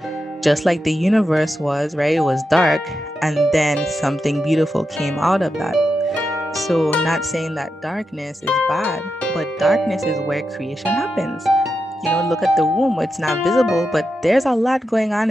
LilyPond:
<<
  \new Staff \with { instrumentName = "Nylon-string guitar" } { \time 12/8 \key ees \major \tempo 4. = 50 << { c''8 bes'4 f''8. ees''16 g''8 f''8. ees''16 d''8 c''8. d''16 c''8~ | c''8. bes'16 d''8 ees''1 c''8 | \key aes \lydian d''8 c''4 aes''8. g''16 bes''8 aes''8 g''4 f''8 ees''4 | } \\ { <ees g ees'>1. | <g, g ees'>4. <g, g ees'>1~ <g, g ees'>8 | <aes, g ees'>1. | } >> }
  \new Staff \with { instrumentName = "Mandolin" } { \time 12/8 \key ees \major r2. bes'4. g'4. | ees'4. bes'8 g'8 bes'2 c''8 bes'8 g'8~ | \key aes \lydian g'4. f'4. ees'4. f'4. | }
>>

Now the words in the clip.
just like the universe was, right? It was dark, and then something beautiful came out of that. So, not saying that darkness is bad, but darkness is where creation happens. You know, look at the womb, it's not visible, but there's a lot going on